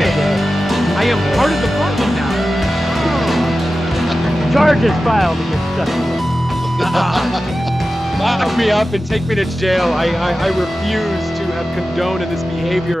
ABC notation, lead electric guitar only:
X:1
M:4/4
L:1/16
Q:1/4=92
K:Em
V:1 name="Lead electric guitar"
e2 d4 d6 z2 e2- | e6 z8 z2 | z4 e2 b2 b3 a3 g2- | g6 z8 z2 |
e16 |]